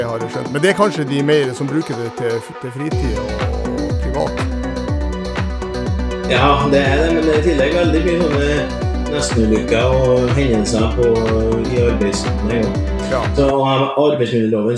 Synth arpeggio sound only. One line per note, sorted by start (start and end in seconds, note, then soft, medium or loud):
0.09 0.12 B3 loud
0.21 0.29 F#4 medium
0.34 0.38 B3 loud
0.45 0.49 B3 medium
0.58 0.61 D5 medium
0.70 0.73 B3 medium
0.83 0.86 F#4 medium
0.95 1.00 B3 medium
1.07 1.10 B3 loud
1.19 1.27 F#4 medium
1.32 1.37 B3 loud
1.44 1.49 B3 medium
1.56 1.59 B3 loud
1.68 1.76 F#4 medium
1.81 1.86 B3 loud
1.93 1.98 B3 medium
2.06 2.09 B3 loud
2.18 2.23 B3 medium
2.30 2.33 B3 loud
2.42 2.47 B3 medium
2.55 2.58 B3 loud
2.67 2.72 B3 medium
2.79 2.82 B3 loud
2.91 2.99 B3 medium
2.91 2.99 B4 medium
3.04 3.09 D4 loud
3.04 3.09 D5 medium
3.16 3.19 B4 loud
3.16 3.19 B5 medium
3.28 3.36 F#4 loud
3.28 3.36 F#5 medium
3.41 3.46 F#4 medium
3.41 3.46 F#5 medium
3.53 3.58 B3 medium
3.53 3.58 B4 medium
3.65 3.68 F#4 medium
3.65 3.68 F#5 medium
3.78 3.83 B3 medium
3.78 3.83 B4 medium
3.90 3.98 B3 medium
3.90 3.98 B4 medium
4.02 4.07 D4 loud
4.02 4.07 D5 medium
4.14 4.17 B4 loud
4.14 4.17 B5 medium
4.27 4.34 B3 medium
4.27 4.34 B4 medium
4.39 4.44 F#4 medium
4.39 4.44 F#5 medium
4.52 4.57 B3 medium
4.52 4.57 B4 medium
4.63 4.67 F#4 medium
4.63 4.67 F#5 medium
4.76 4.81 B3 medium
4.76 4.81 B4 medium
4.88 4.91 F#4 medium
4.88 4.91 F#5 medium
5.01 5.06 D4 loud
5.01 5.06 D5 medium
5.13 5.16 B4 loud
5.13 5.16 B5 medium
5.25 5.30 B3 medium
5.25 5.30 B4 medium
5.37 5.40 B3 medium
5.37 5.40 B4 medium
5.50 5.55 B3 medium
5.50 5.55 B4 medium
5.62 5.65 F#4 medium
5.62 5.65 F#5 medium
5.74 5.79 B3 medium
5.74 5.79 B4 medium
5.86 5.90 F#4 medium
5.86 5.90 F#5 medium
5.99 6.04 D4 loud
5.99 6.04 D5 medium
6.11 6.14 B4 loud
6.11 6.14 B5 medium
6.24 6.29 B3 medium
6.24 6.29 B4 medium
6.36 6.39 B3 medium
6.36 6.39 B4 medium
6.48 6.51 B4 medium
6.48 6.51 B5 medium
6.60 6.66 B3 medium
6.60 6.66 B4 medium
6.73 6.78 B3 medium
6.73 6.78 B4 medium
6.85 6.93 B3 medium
6.85 6.93 B4 medium
6.97 7.02 D4 loud
6.97 7.02 D5 medium
7.09 7.13 B4 loud
7.09 7.13 B5 medium
7.22 7.30 F#4 loud
7.22 7.30 F#5 medium
7.34 7.39 F#4 medium
7.34 7.39 F#5 medium
7.47 7.52 B3 medium
7.47 7.52 B4 medium
7.59 7.62 F#4 medium
7.59 7.62 F#5 medium
7.71 7.76 B3 medium
7.71 7.76 B4 medium
7.83 7.91 B3 medium
7.83 7.91 B4 medium
7.96 8.01 D4 loud
7.96 8.01 D5 medium
8.08 8.11 B4 loud
8.08 8.11 B5 medium
8.20 8.28 B3 medium
8.20 8.28 B4 medium
8.32 8.38 F#4 medium
8.32 8.38 F#5 medium
8.45 8.50 B3 medium
8.45 8.50 B4 medium
8.57 8.60 F#4 medium
8.57 8.60 F#5 medium
8.70 8.75 B3 medium
8.70 8.75 B4 medium
8.82 8.85 F#4 medium
8.82 8.85 F#5 medium
8.94 8.99 D4 loud
8.94 8.99 D5 medium
9.06 9.09 B4 loud
9.06 9.09 B5 medium
9.19 9.24 B3 medium
9.19 9.24 B4 medium
9.31 9.34 B3 medium
9.31 9.34 B4 medium
9.43 9.48 B3 medium
9.43 9.48 B4 medium
9.55 9.58 F#4 medium
9.55 9.58 F#5 medium
9.68 9.73 B3 medium
9.68 9.73 B4 medium
9.80 9.83 F#4 medium
9.80 9.83 F#5 medium
9.92 9.97 D4 loud
9.92 9.97 D5 medium
10.04 10.08 D4 medium
10.04 10.08 D5 medium
10.17 10.22 B3 loud
10.17 10.22 B4 medium
10.29 10.37 F#4 loud
10.29 10.37 F#5 medium
10.42 10.47 F#4 medium
10.42 10.47 F#5 medium
10.53 10.57 F#3 medium
10.53 10.57 F#4 medium
10.66 10.69 B3 medium
10.66 10.69 B4 medium
10.78 10.86 B3 medium
10.78 10.86 B4 medium
10.91 10.96 D4 loud
10.91 10.96 D5 medium
11.03 11.06 B4 loud
11.03 11.06 B5 medium
11.15 11.23 F#4 loud
11.15 11.23 F#5 medium
11.27 11.33 F#4 medium
11.27 11.33 F#5 medium
11.40 11.45 B3 medium
11.40 11.45 B4 medium
11.52 11.55 F#4 medium
11.52 11.55 F#5 medium
11.65 11.70 B3 medium
11.65 11.70 B4 medium
11.77 11.85 B3 medium
11.77 11.85 B4 medium
11.89 11.94 D4 loud
11.89 11.94 D5 medium
12.01 12.04 B4 loud
12.01 12.04 B5 medium
12.14 12.21 B3 medium
12.14 12.21 B4 medium
12.26 12.31 F#4 medium
12.26 12.31 F#5 medium
12.38 12.43 B3 medium
12.38 12.43 B4 medium
12.50 12.54 F#4 medium
12.50 12.53 F#5 medium
12.63 12.68 B3 medium
12.63 12.68 B4 medium
12.75 12.78 F#4 medium
12.75 12.78 F#5 medium
12.87 12.93 D4 loud
12.87 12.93 D5 medium
13.00 13.03 B4 loud
13.00 13.03 B5 medium
13.12 13.17 B3 medium
13.12 13.17 B4 medium
13.24 13.27 C4 medium
13.24 13.27 C5 medium
13.37 13.42 B3 medium
13.37 13.42 B4 medium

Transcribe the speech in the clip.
har jeg skjønt. Men det er kanskje de mer som bruker det til, til fritid og privat? Ja, det er det, men det er i tillegg veldig mye sånne nestenulykker og hendelser på, i arbeidssammenheng òg. Ja. Så arbeidsmiljøloven